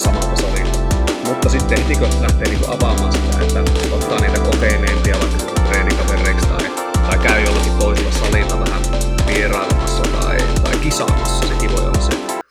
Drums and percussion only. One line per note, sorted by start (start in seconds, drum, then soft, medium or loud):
0.05 kick loud
0.05 closed hi-hat medium
0.14 snare soft
0.22 closed hi-hat medium
0.39 snare loud
0.39 closed hi-hat medium
0.48 cross-stick soft
0.48 snare medium
0.56 cross-stick soft
0.56 closed hi-hat medium
0.65 snare soft
0.74 closed hi-hat medium
0.91 kick loud
0.91 snare soft
0.91 closed hi-hat medium
1.08 snare loud
1.08 closed hi-hat medium
1.25 closed hi-hat medium
1.25 open hi-hat medium
1.42 kick loud
1.42 closed hi-hat medium
1.51 snare soft
1.60 kick medium
1.60 closed hi-hat medium
1.69 closed hi-hat soft
1.77 snare loud
1.77 closed hi-hat medium
1.86 cross-stick soft
1.86 snare soft
1.94 closed hi-hat medium
2.03 snare soft
2.11 closed hi-hat medium
2.11 open hi-hat medium
2.29 kick loud
2.29 closed hi-hat medium
2.46 snare loud
2.46 closed hi-hat medium
2.55 kick medium
2.55 snare medium
2.63 closed hi-hat medium
2.63 open hi-hat medium
2.72 cross-stick soft
2.72 closed hi-hat soft
2.80 kick loud
2.80 closed hi-hat medium
2.89 snare soft
2.98 closed hi-hat medium
3.15 snare loud
3.15 closed hi-hat medium
3.24 cross-stick soft
3.24 snare medium
3.32 cross-stick soft
3.32 closed hi-hat medium
3.41 snare soft
3.49 closed hi-hat medium
3.67 kick loud
3.67 snare loud
3.67 closed hi-hat medium
3.75 snare medium
3.75 closed hi-hat medium
3.80 snare medium
3.80 closed hi-hat medium
3.84 snare loud
3.84 closed hi-hat medium
4.01 closed hi-hat medium
4.01 open hi-hat medium
4.10 snare soft
4.18 kick loud
4.18 closed hi-hat medium
4.27 snare soft
4.36 closed hi-hat medium
4.45 closed hi-hat soft
4.53 snare loud
4.53 closed hi-hat medium
4.62 cross-stick soft
4.62 snare soft
4.70 closed hi-hat medium
4.87 snare loud
4.87 closed hi-hat medium
4.96 snare soft
5.04 kick loud
5.04 closed hi-hat medium
5.14 snare loud
5.14 closed hi-hat medium
5.22 snare loud
5.22 snare soft
5.22 closed hi-hat medium
5.31 closed hi-hat medium
5.39 closed hi-hat medium
5.39 open hi-hat medium
5.48 cross-stick soft
5.48 closed hi-hat soft
5.56 kick loud
5.56 closed hi-hat medium
5.65 snare soft
5.74 closed hi-hat loud
5.74 closed hi-hat medium
5.91 snare loud
5.91 closed hi-hat medium
6.00 cross-stick soft
6.00 snare medium
6.08 closed hi-hat loud
6.08 closed hi-hat medium
6.17 snare soft
6.25 closed hi-hat medium
6.43 kick loud
6.43 snare soft
6.43 closed hi-hat medium
6.60 snare loud
6.60 closed hi-hat medium
6.77 closed hi-hat medium
6.77 open hi-hat medium
6.94 kick loud
6.94 closed hi-hat medium
7.04 snare soft
7.12 kick medium
7.12 closed hi-hat loud
7.12 closed hi-hat medium
7.21 snare soft
7.29 snare loud
7.29 closed hi-hat medium
7.38 cross-stick soft
7.38 snare soft
7.46 cross-stick soft
7.46 snare medium
7.46 closed hi-hat loud
7.46 closed hi-hat medium
7.51 snare medium
7.51 closed hi-hat medium
7.55 snare medium
7.55 closed hi-hat medium
7.59 snare medium
7.59 closed hi-hat medium
7.63 closed hi-hat medium
7.63 open hi-hat medium
7.81 closed hi-hat medium
7.98 snare loud
7.98 clap loud
7.98 closed hi-hat medium
8.07 snare soft
8.15 snare loud
8.15 closed hi-hat medium
8.15 open hi-hat medium
8.24 snare loud
8.24 clap medium
8.24 closed hi-hat medium
8.32 kick loud
8.32 closed hi-hat medium
8.41 snare soft
8.49 closed hi-hat medium
8.67 snare loud
8.67 closed hi-hat medium
8.76 cross-stick soft
8.76 snare medium
8.84 cross-stick soft
8.84 closed hi-hat loud
8.84 closed hi-hat medium
8.93 snare soft
9.01 closed hi-hat medium
9.18 kick loud
9.18 snare loud
9.18 closed hi-hat loud
9.18 closed hi-hat medium
9.28 snare medium
9.28 closed hi-hat medium
9.32 snare medium
9.32 closed hi-hat medium
9.36 snare loud
9.36 closed hi-hat medium
9.53 closed hi-hat medium
9.53 open hi-hat medium
9.62 snare soft
9.70 kick loud
9.70 closed hi-hat medium
9.79 snare soft
9.87 closed hi-hat medium
9.97 closed hi-hat soft
10.05 snare loud
10.05 closed hi-hat medium
10.14 cross-stick medium
10.14 snare soft
10.22 closed hi-hat loud
10.22 closed hi-hat medium
10.39 snare loud
10.39 closed hi-hat medium
10.48 snare soft
10.56 kick loud
10.56 closed hi-hat medium
10.66 snare loud
10.66 closed hi-hat medium
10.74 snare loud
10.74 closed hi-hat medium
10.83 closed hi-hat medium
10.91 closed hi-hat medium
10.91 open hi-hat medium
11.00 cross-stick soft
11.00 closed hi-hat soft
11.08 kick loud
11.08 closed hi-hat medium
11.17 snare soft
11.25 closed hi-hat medium
11.43 snare loud
11.43 closed hi-hat medium
11.52 cross-stick soft
11.52 snare medium
11.60 cross-stick soft
11.60 closed hi-hat medium
11.69 snare medium
11.77 closed hi-hat medium
11.94 kick loud
11.94 snare soft
11.94 closed hi-hat medium
12.12 snare loud
12.12 closed hi-hat medium
12.29 closed hi-hat medium
12.29 open hi-hat medium